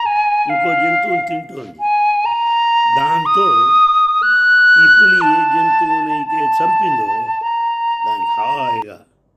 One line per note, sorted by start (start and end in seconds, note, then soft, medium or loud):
0.06 0.51 G#5 medium
0.50 1.37 F5 medium
1.80 2.27 G#5 medium
2.26 3.27 A#5 medium
3.26 4.24 D#6 medium
4.23 5.23 F#6 medium
5.21 6.27 A5 medium
6.28 7.44 A5 medium
7.42 8.82 A#5 soft